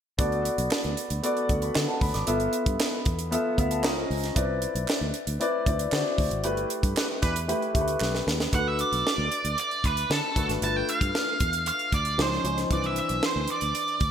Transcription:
0.18 fingered electric bass D2, grand piano B3 F#4 A4 D5, kick, closed hi-hat
0.32 closed hi-hat
0.45 closed hi-hat
0.58 fingered electric bass B1, closed hi-hat
0.71 snare, clap
0.84 fingered electric bass D2, closed hi-hat
0.97 closed hi-hat
1.10 fingered electric bass D2, closed hi-hat
1.23 grand piano B3 F#4 A4 D5, closed hi-hat
1.37 closed hi-hat
1.49 fingered electric bass D2, grand piano D5 F#5, kick, closed hi-hat
1.62 grand piano B5, closed hi-hat
1.75 fingered electric bass D3, snare, clap
1.88 grand piano F#5 A5
2.01 fingered electric bass D2, grand piano B5, kick, open hi-hat
2.14 fingered electric bass G#1, grand piano B5 D6, snare, closed hi-hat
2.27 fingered electric bass G1, grand piano B3 F4 A4 E5, closed hi-hat
2.40 closed hi-hat
2.53 closed hi-hat
2.66 fingered electric bass G2, kick, closed hi-hat
2.80 snare, clap
3.05 fingered electric bass E2, kick, closed hi-hat
3.19 closed hi-hat
3.31 grand piano B3 F4 A4 E5, closed hi-hat
3.57 fingered electric bass D2, grand piano B3 F4 A4 E5 F5, kick, closed hi-hat
3.71 grand piano A5, closed hi-hat
3.83 fingered electric bass C#2, grand piano C#4 F4 C5 D#5 A#5, snare, clap
4.10 fingered electric bass C#2, open hi-hat
4.24 snare, closed hi-hat
4.35 fingered electric bass C2, grand piano C4 E4 B4 D5, kick, closed hi-hat
4.62 closed hi-hat
4.75 fingered electric bass B1, closed hi-hat
4.88 snare, clap
5.01 fingered electric bass D2
5.14 closed hi-hat
5.27 fingered electric bass D2, closed hi-hat
5.40 grand piano C4 E4 B4 D5, closed hi-hat
5.66 fingered electric bass D2, grand piano C4 E4 B4 D5, kick, closed hi-hat
5.79 closed hi-hat
5.92 fingered electric bass D3, grand piano C4 E4 F#4 D5, snare, clap
6.18 fingered electric bass D2, kick, open hi-hat
6.31 fingered electric bass G#1, closed hi-hat
6.44 fingered electric bass G1, grand piano A3 E4 G4 B4, closed hi-hat
6.57 closed hi-hat
6.70 closed hi-hat
6.83 fingered electric bass G2, kick, closed hi-hat
6.96 horn section E3 D4 B4, snare, clap
7.21 fingered electric bass E2, horn section E3 D4 B4, kick, closed hi-hat
7.36 closed hi-hat
7.47 grand piano A3 E4 G4 B4, closed hi-hat
7.62 closed hi-hat
7.74 fingered electric bass D2, grand piano A3 E4 G4 A4, kick, closed hi-hat
7.81 grand piano B4
7.88 closed hi-hat
8.00 fingered electric bass B1, snare, clap
8.15 snare
8.27 fingered electric bass D#2, snare
8.40 snare
8.52 fingered electric bass D2, grand piano A3 D4 F#4 B4, lead electric guitar F#5, kick, closed hi-hat
8.68 lead electric guitar E5
8.79 lead electric guitar D5, closed hi-hat
8.92 fingered electric bass B1, closed hi-hat
9.07 snare
9.18 fingered electric bass D2
9.32 closed hi-hat
9.45 fingered electric bass D2, closed hi-hat
9.58 lead electric guitar D5, closed hi-hat
9.71 closed hi-hat
9.84 fingered electric bass D2, lead electric guitar B4, kick, closed hi-hat
9.97 closed hi-hat
10.10 fingered electric bass D3, lead electric guitar A4, snare
10.36 fingered electric bass D2, grand piano A3 D4 F#4 B4, kick, closed hi-hat
10.49 fingered electric bass G#1, snare, closed hi-hat
10.62 fingered electric bass G1, grand piano A3 D4 F4 B4, lead electric guitar A5, closed hi-hat
10.76 lead electric guitar G5
10.89 lead electric guitar F5, closed hi-hat
11.01 fingered electric bass G2, kick, closed hi-hat
11.15 snare
11.40 fingered electric bass E2, kick, closed hi-hat
11.53 closed hi-hat
11.66 lead electric guitar F5, closed hi-hat
11.79 closed hi-hat
11.92 fingered electric bass D2, lead electric guitar D5, kick, closed hi-hat
12.05 closed hi-hat
12.18 fingered electric bass C#2, grand piano F3 C#4 D#4 C5, lead electric guitar C5, snare
12.32 snare
12.44 fingered electric bass C#2, grand piano F3 C#4 D#4 C5, closed hi-hat
12.58 snare, closed hi-hat
12.70 fingered electric bass C2, grand piano E3 C4 D4 B4, lead electric guitar D5, kick, closed hi-hat
12.84 lead electric guitar E5, closed hi-hat
12.96 lead electric guitar E5, closed hi-hat
13.09 fingered electric bass B1, closed hi-hat
13.23 lead electric guitar C5, snare
13.36 fingered electric bass D2
13.48 lead electric guitar D5, closed hi-hat
13.61 fingered electric bass D2, closed hi-hat
13.75 closed hi-hat
13.88 closed hi-hat
14.00 fingered electric bass D2, kick, closed hi-hat

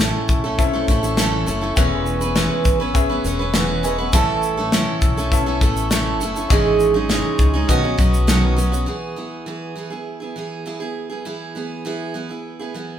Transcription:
Already playing: upright bass A1, grand piano C#4 E4 A4 E5, glass harmonica A4 E5 C#6
0.00 steel-string acoustic guitar A2 E3 A3 C#4 E4 A4, shaker
0.29 upright bass B1, kick, shaker
0.44 steel-string acoustic guitar A3 C#4 E4 A4
0.57 grand piano C4 E4 A4 E5, kick, shaker
0.64 grand piano C#4
0.73 steel-string acoustic guitar A3 C#4 E4 A4
0.88 upright bass A1, steel-string acoustic guitar A3 C#4 E4 A4, kick, shaker
1.03 steel-string acoustic guitar A3 C#4 E4 A4, shaker
1.17 steel-string acoustic guitar A2 E3 A3 C#4 E4 A4, snare, shaker
1.46 upright bass F#1, steel-string acoustic guitar A3 C#4 E4 A4, shaker
1.61 steel-string acoustic guitar A3 C#4 E4 A4
1.76 upright bass E1, steel-string acoustic guitar E3 G#3 B3 C#4 B4, grand piano C#4 G#4 B4 E5, glass harmonica B4 G#5 E6, kick, shaker
2.06 shaker
2.21 steel-string acoustic guitar B3 C#4 B4, shaker
2.35 steel-string acoustic guitar E3 G#3 B3 C#4 B4, snare, shaker
2.65 upright bass G#1, kick, shaker
2.80 steel-string acoustic guitar B3 C#4 B4
2.94 grand piano C#4 G#4 B4 E5, kick, shaker
3.09 steel-string acoustic guitar B3 C#4 B4
3.24 upright bass E1, steel-string acoustic guitar G#3 B3 C#4 B4, shaker
3.39 steel-string acoustic guitar B3 C#4 B4
3.54 steel-string acoustic guitar E3 G#3 B3 C#4 B4, grand piano C#5 F#5, snare, shaker
3.83 steel-string acoustic guitar G#3 B3 C#4 B4, grand piano D#5 G#5, shaker
3.98 steel-string acoustic guitar B3 C#4 B4, grand piano F#5 B5
4.12 upright bass A1, steel-string acoustic guitar A2 E3 A3 C#4 E4 A4, grand piano C#4 E4 A4 E5, glass harmonica A4 E5, kick, shaker
4.43 shaker
4.57 steel-string acoustic guitar A3 C#4 E4 A4
4.72 steel-string acoustic guitar A2 E3 A3 C#4 E4 A4, snare, shaker
5.02 upright bass B1, kick, shaker
5.17 steel-string acoustic guitar A3 C#4 E4 A4, shaker
5.31 grand piano B3 E4 A4 E5, kick, shaker
5.37 grand piano C#4
5.46 steel-string acoustic guitar A3 C#4 E4 A4
5.61 upright bass A1, steel-string acoustic guitar A3 C#4 E4 A4, kick, shaker
5.77 shaker
5.91 steel-string acoustic guitar A2 E3 A3 C#4 E4 A4, snare, shaker
6.20 upright bass F#1, steel-string acoustic guitar A3 C#4 E4 A4, shaker
6.36 steel-string acoustic guitar A3 C#4 E4 A4, shaker
6.49 upright bass G#1, steel-string acoustic guitar G#2 E3 G#3 C#4 D#4 G#4, grand piano C#4 E4 G#4 D#5, glass harmonica G#4 D#5 C#6 D#6, kick, shaker
6.80 shaker
6.94 steel-string acoustic guitar G#3 C#4 D#4 G#4
7.09 steel-string acoustic guitar G#2 E3 G#3 C#4 D#4 G#4, snare, shaker
7.39 upright bass C#2, kick, shaker
7.54 steel-string acoustic guitar G#3 C#4 D#4 G#4
7.67 upright bass B1, steel-string acoustic guitar B2 D#3 F#3 B3 C#4 F#4, grand piano C#4 F#4 B4 D#5, glass harmonica B4 F#5 C#6, kick, shaker
7.83 steel-string acoustic guitar F#3 B3 C#4 F#4
7.98 upright bass B1, steel-string acoustic guitar F#3 B3 C#4 F#4, kick, shaker
8.14 shaker
8.27 steel-string acoustic guitar B2 D#3 F#3 B3 C#4 F#4, snare, shaker
8.56 steel-string acoustic guitar F#3 B3 C#4 F#4, shaker
8.72 steel-string acoustic guitar F#3 B3 C#4 F#4, shaker
8.86 steel-string acoustic guitar E3 B3 E4 G#4
9.16 steel-string acoustic guitar E3 B3 E4 G#4
9.46 steel-string acoustic guitar E3 B3 E4 G#4
9.75 steel-string acoustic guitar E3 B3 E4 G#4
9.90 steel-string acoustic guitar B3 E4 G#4
10.20 steel-string acoustic guitar B3 E4 G#4
10.36 steel-string acoustic guitar E3 B3 E4 G#4
10.66 steel-string acoustic guitar E3 B3 E4 G#4
10.80 steel-string acoustic guitar B3 E4 G#4
11.10 steel-string acoustic guitar B3 E4 G#4
11.25 steel-string acoustic guitar E3 B3 E4 G#4
11.55 steel-string acoustic guitar E3 B3 E4 G#4
11.85 steel-string acoustic guitar E3 B3 E4 G#4
12.14 steel-string acoustic guitar E3 B3 E4 G#4
12.29 steel-string acoustic guitar B3 E4 G#4
12.59 steel-string acoustic guitar B3 E4 G#4
12.74 steel-string acoustic guitar E3 B3 E4 G#4

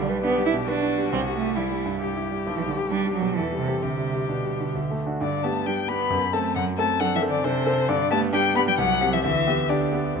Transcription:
Already playing: grand piano B1 G3, violin D4
0.01 cello G3
0.09 grand piano B4
0.23 cello B3, grand piano D4, violin G4
0.38 grand piano G3
0.45 cello E4
0.53 grand piano B2
0.67 cello D4, violin F#4, grand piano B4
0.82 grand piano D4
0.98 grand piano G3
1.12 grand piano C2, cello C4
1.27 grand piano G3
1.34 cello A3
1.41 grand piano G4
1.56 cello G3, violin E4, grand piano E4
1.71 grand piano G3
1.86 grand piano G2
2.01 violin G4, grand piano G4
2.16 grand piano E4
2.31 grand piano G3
2.46 grand piano B1
2.57 cello E3
2.62 grand piano G3
2.68 cello D3
2.77 grand piano G4
2.90 cello G3, grand piano D4
3.07 grand piano G3
3.14 cello F#3
3.22 grand piano B2
3.36 grand piano E2, cello E3, violin A4
3.52 grand piano G3
3.59 cello C3
3.67 grand piano C4 G4
3.82 grand piano D2, cello C3, violin G4
3.98 grand piano G3
4.14 grand piano G4
4.29 cello B2, grand piano D4
4.45 grand piano G3
4.60 grand piano D3
4.75 grand piano D2
4.91 grand piano A3
5.06 grand piano D4 F#4
5.21 grand piano G2, cello D3, violin D5
5.44 cello A3, grand piano B3 G4, violin A5
5.66 cello G3, grand piano D4 G4, violin G5
5.88 cello B3, grand piano B3 G4, violin B5
6.10 grand piano F#2
6.33 cello A3, grand piano C4 A4, violin A5
6.56 grand piano F#2, cello F#3, violin F#5
6.78 cello A3, grand piano C4 A4, violin A5
7.00 cello F#3, grand piano D4 A4, violin F#5
7.15 cello E3, violin E5
7.22 grand piano C4 A4
7.29 cello D3, violin D5
7.44 cello C3, grand piano D4 A4, violin C5
7.66 grand piano C4 A4
7.89 grand piano G2, cello D3, violin D5
8.11 cello A3, grand piano B3 G4, violin A5
8.33 cello G3, grand piano D4 G4, violin G5
8.55 grand piano B3 G4, cello B3, violin B5
8.67 cello G3, violin G5
8.78 grand piano C2, cello F#3, violin F#5
9.01 grand piano C4 G4
9.13 cello E3, violin E5
9.24 grand piano D2, cello E3, violin E5
9.47 grand piano B3 G4
9.69 cello D3, grand piano D4 G4, violin D5
9.93 grand piano B3 G4
10.15 grand piano D2

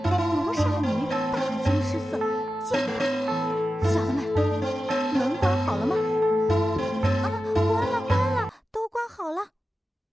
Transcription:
Already playing: tanpura A2 E3 A3
0.04 sitar E4, tabla na, tabla ge
0.11 sitar F4
0.18 sitar E4
0.28 tanpura A2
0.57 sitar D4, tabla tin, tabla ge
0.83 sitar C4
0.89 tanpura E3
1.10 sitar B3, tabla na
1.37 sitar C4
1.49 tanpura A3
1.65 sitar B3, tabla tin, tabla ge
1.94 sitar A4
2.11 tanpura A3
2.21 tabla na
2.48 tabla na
2.70 tanpura A2, sitar B3
2.74 tabla tin
2.87 sitar A3
3.00 sitar B3
3.28 tanpura E3, sitar A4, tabla na
3.57 sitar A4
3.82 sitar E4, tabla na, tabla ge
3.90 tanpura A3
4.10 sitar A4
4.35 sitar D4, tabla tin, tabla ge
4.51 tanpura A3
4.62 sitar C4
4.89 sitar B3, tabla na
5.12 tanpura A2, sitar C4
5.34 sitar C4
5.42 sitar B3, tabla tin, tabla ge
5.68 tanpura E3, sitar A4
5.95 sitar A4, tabla na
6.22 sitar A4, tabla na
6.30 tanpura A3
6.49 sitar E4, tabla tin, tabla ge
6.76 sitar C4, tabla ke
6.92 tanpura A3
7.03 sitar B3, tabla na, tabla ge
7.29 sitar A4
7.54 tanpura A2, sitar E4, tabla tin, tabla ge
7.82 sitar C4, tabla ke
8.10 tanpura E3, sitar B3, tabla na, tabla ge
8.38 sitar A4

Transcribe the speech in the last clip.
罗刹女大惊失色，叫道：“小的们，门关好了吗？”“啊，关了，关了，都关好了。